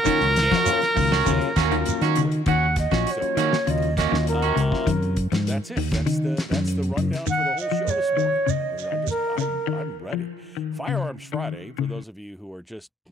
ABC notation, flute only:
X:1
M:4/4
L:1/8
Q:1/4=100
K:Ebm
V:1 name="Flute"
z8 | g e d2 e e B B- | B z6 z | g e d2 e e B B- |
B z6 z |]